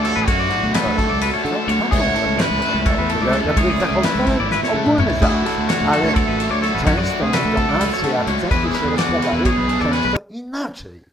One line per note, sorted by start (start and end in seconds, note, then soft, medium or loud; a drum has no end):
0.00 0.12 D2 medium
0.00 0.25 D3 loud
0.00 0.26 F#3 loud
0.00 0.28 A4 loud
0.05 0.28 A3 medium
0.05 0.28 D4 loud
0.05 0.28 F#4 loud
0.05 0.15 C#5 medium
0.05 snare soft
0.05 ride loud
0.15 0.26 A1 loud
0.15 0.27 B4 medium
0.26 0.47 F#2 loud
0.26 0.74 D3 loud
0.26 0.73 F#3 loud
0.26 0.53 A3 loud
0.26 0.50 D4 loud
0.26 0.76 F#4 loud
0.26 0.49 F#4 loud
0.26 0.39 C#5 loud
0.26 kick loud
0.26 ride loud
0.40 0.63 D5 medium
0.50 0.74 A3 medium
0.50 0.75 D4 medium
0.50 0.76 F#4 medium
0.50 ride medium
0.63 0.73 D2 medium
0.74 1.21 F#3 medium
0.74 1.01 A3 medium
0.74 0.99 D4 medium
0.74 0.97 F#4 medium
0.74 1.69 A4 loud
0.74 0.98 B4 medium
0.74 snare loud
0.74 ride loud
0.86 1.06 D2 loud
0.98 1.47 A3 medium
0.98 1.45 D4 medium
0.98 1.43 F#4 medium
0.98 1.10 A4 medium
0.98 kick medium
0.98 snare soft
0.98 ride medium
1.10 1.30 C#2 medium
1.10 1.22 D5 medium
1.21 1.33 B4 medium
1.21 ride loud
1.34 1.45 C#5 medium
1.44 1.55 D3 medium
1.44 1.68 A3 medium
1.44 1.68 D4 medium
1.44 1.69 F#4 medium
1.44 1.68 A4 medium
1.44 ride medium
1.67 1.78 D2 loud
1.67 1.90 D3 loud
1.67 1.90 F#3 loud
1.67 1.93 A3 loud
1.67 1.91 D4 loud
1.67 1.92 F#4 loud
1.67 1.92 C#5 medium
1.67 ride medium
1.91 2.12 C#2 loud
1.91 2.38 C#3 loud
1.91 2.18 E3 loud
1.91 2.16 A3 loud
1.91 2.14 E4 loud
1.91 2.02 G#4 loud
1.91 2.42 C#5 loud
1.91 kick loud
1.91 crash loud
2.03 2.15 F#4 medium
2.15 2.40 E3 medium
2.15 2.41 A3 medium
2.15 2.42 E4 medium
2.15 2.39 A4 medium
2.15 ride medium
2.26 2.36 C#2 medium
2.38 2.86 C#3 medium
2.38 2.64 E3 medium
2.38 2.63 A3 medium
2.38 2.60 E4 loud
2.38 2.87 B4 loud
2.38 2.63 C#5 medium
2.38 snare loud
2.38 ride loud
2.51 2.61 C#2 medium
2.61 3.12 E3 medium
2.61 3.11 A3 medium
2.61 3.08 E4 medium
2.61 2.86 A4 medium
2.61 ride medium
2.74 2.94 C#2 loud
2.86 3.59 A4 loud
2.86 2.98 C#5 medium
2.86 kick loud
2.86 ride loud
2.98 3.18 E2 loud
2.98 3.10 B4 medium
3.09 3.33 E3 medium
3.09 3.35 A3 medium
3.09 3.35 E4 medium
3.09 3.22 A4 medium
3.09 ride medium
3.21 3.40 C#2 medium
3.21 3.34 D5 medium
3.32 3.55 C#3 medium
3.32 3.57 E3 medium
3.32 3.59 A3 loud
3.32 3.59 E4 loud
3.32 3.46 C#5 medium
3.32 snare soft
3.32 ride medium
3.45 3.55 E2 medium
3.45 3.57 B4 medium
3.56 3.76 C#2 loud
3.56 4.02 C#3 loud
3.56 3.82 E3 loud
3.56 3.81 A3 loud
3.56 3.79 E4 loud
3.56 4.07 G#4 loud
3.56 3.70 C#5 loud
3.56 kick loud
3.56 ride loud
3.70 3.93 D5 medium
3.80 4.04 E3 medium
3.80 4.06 A3 medium
3.80 4.06 E4 medium
3.80 ride medium
3.91 4.01 C#2 medium
4.03 4.50 C#3 medium
4.03 4.29 E3 medium
4.03 4.28 A3 medium
4.03 4.99 E4 medium
4.03 4.25 E4 medium
4.03 4.28 B4 medium
4.03 snare loud
4.03 ride loud
4.15 4.35 C#2 loud
4.26 4.75 E3 medium
4.26 4.75 A3 medium
4.26 4.71 E4 medium
4.26 4.39 A4 medium
4.26 kick medium
4.26 snare soft
4.26 ride medium
4.39 4.58 G#1 medium
4.39 4.51 D5 medium
4.51 4.63 B4 medium
4.51 snare medium
4.63 4.75 C#5 medium
4.63 snare medium
4.73 4.84 C#3 medium
4.73 4.96 E3 medium
4.73 4.98 A3 medium
4.73 4.99 E4 medium
4.73 4.98 A4 medium
4.86 mid tom medium
4.96 5.08 G#1 loud
4.96 5.19 C#3 loud
4.96 5.20 E3 loud
4.96 5.22 A3 medium
4.96 5.21 E4 medium
4.96 5.22 C#5 medium
4.96 mid tom loud
5.10 floor tom loud
5.20 5.41 D2 loud
5.20 6.61 D3 loud
5.20 5.67 F#3 loud
5.20 5.47 A3 loud
5.20 5.45 D4 loud
5.20 5.69 E4 loud
5.20 5.43 F#4 loud
5.20 5.34 G#4 loud
5.20 kick loud
5.20 crash loud
5.20 splash medium
5.34 5.45 F#4 medium
5.43 5.68 A3 medium
5.43 5.69 D4 medium
5.43 5.71 F#4 medium
5.43 5.69 A4 medium
5.43 snare soft
5.43 ride medium
5.58 5.67 D2 medium
5.67 6.62 F#3 medium
5.67 5.94 A3 medium
5.67 5.93 D4 medium
5.67 6.05 F#4 loud
5.67 5.92 F#4 medium
5.67 5.92 C#5 medium
5.67 snare loud
5.67 ride loud
5.81 5.90 D2 medium
5.92 6.40 A3 medium
5.92 6.40 D4 medium
5.92 6.38 F#4 medium
5.92 6.16 A4 medium
5.92 ride medium
6.03 6.23 D2 loud
6.03 6.16 C#5 loud
6.14 6.52 A4 loud
6.14 6.28 C#5 medium
6.14 kick loud
6.14 ride loud
6.27 6.47 A1 loud
6.27 6.40 B4 medium
6.38 6.62 A3 medium
6.38 6.64 D4 medium
6.38 6.65 F#4 medium
6.38 6.50 A4 medium
6.38 ride medium
6.50 6.70 D2 medium
6.50 6.61 C#5 medium
6.50 6.62 D5 medium
6.61 6.84 D3 medium
6.61 6.86 F#3 medium
6.61 6.86 A3 loud
6.61 6.87 D4 loud
6.61 6.88 F#4 loud
6.61 6.86 A4 loud
6.61 6.75 C#5 medium
6.61 snare soft
6.61 ride medium
6.74 6.84 A1 loud
6.74 6.86 B4 medium
6.85 7.06 F#2 loud
6.85 7.32 D3 medium
6.85 7.33 F#3 loud
6.85 7.12 A3 loud
6.85 7.11 D4 loud
6.85 7.23 F#4 loud
6.85 7.09 F#4 loud
6.85 6.98 C#5 medium
6.85 kick loud
6.85 ride loud
6.98 7.21 D5 medium
7.10 7.35 D4 medium
7.10 7.36 F#4 medium
7.10 ride medium
7.14 7.33 A3 medium
7.21 7.31 D2 medium
7.21 7.35 G#4 medium
7.33 8.27 F#3 medium
7.33 7.59 A3 medium
7.33 7.58 D4 medium
7.33 7.56 F#4 medium
7.33 8.28 A4 loud
7.33 7.57 B4 loud
7.33 snare loud
7.33 ride loud
7.45 7.64 D2 loud
7.56 8.06 A3 medium
7.56 8.05 D4 medium
7.56 8.03 F#4 medium
7.56 7.68 A4 medium
7.56 kick medium
7.56 ride medium
7.69 7.88 C#2 medium
7.69 7.80 D5 medium
7.80 7.92 B4 medium
7.80 snare soft
7.80 ride loud
7.93 8.04 C#5 medium
8.04 8.13 D3 medium
8.04 8.28 A3 medium
8.04 8.29 D4 medium
8.04 8.30 F#4 medium
8.04 8.27 A4 medium
8.04 snare soft
8.04 ride medium
8.26 8.37 C#2 medium
8.26 8.49 D3 loud
8.26 8.51 F#3 loud
8.26 8.50 A3 loud
8.26 8.53 D4 loud
8.26 8.53 F#4 loud
8.26 8.51 C#5 medium
8.26 ride medium
8.50 8.70 E2 loud
8.50 8.96 E3 medium
8.50 8.76 B3 loud
8.50 8.75 D4 loud
8.50 8.87 E4 medium
8.50 8.73 G#4 loud
8.50 8.63 B4 loud
8.50 kick loud
8.50 crash loud
8.63 8.75 G#4 medium
8.73 8.98 B3 medium
8.73 8.99 D4 medium
8.73 9.00 G#4 medium
8.73 8.98 B4 medium
8.73 snare soft
8.73 ride medium
8.85 8.95 E2 medium
8.85 8.96 G#4 medium
8.96 9.72 E3 medium
8.96 9.23 B3 medium
8.96 9.21 D4 medium
8.96 9.35 F#4 loud
8.96 9.21 G#4 medium
8.96 9.22 D5 medium
8.96 snare loud
8.96 ride loud
9.09 9.19 E2 medium
9.21 9.70 B3 medium
9.21 9.68 D4 medium
9.21 9.67 G#4 medium
9.21 9.45 B4 medium
9.21 snare soft
9.21 ride medium
9.32 9.52 E2 medium
9.32 9.46 E4 loud
9.45 9.81 G#4 loud
9.45 9.58 C#5 medium
9.45 kick loud
9.45 ride loud
9.56 9.76 B1 loud
9.56 9.70 B4 medium
9.67 9.91 B3 medium
9.67 9.92 D4 medium
9.67 9.95 G#4 medium
9.67 9.81 A4 medium
9.67 ride medium
9.80 10.00 E2 medium
9.80 9.93 A4 loud
9.80 9.93 D5 medium
9.91 10.13 E3 medium
9.91 10.15 B3 loud
9.91 10.16 D4 medium
9.91 10.17 G#4 loud
9.91 10.17 B4 loud
9.91 10.04 C#5 medium
9.91 snare soft
9.91 ride medium
10.05 10.14 B1 loud
10.05 10.15 B4 medium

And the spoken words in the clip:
No i, Tak. i, i to, to mną, że tak powiem, powodowało też. Ja jakby zachowywałem ogólny zarys, ale często intonacje, akcenty się rozkładały często inaczej.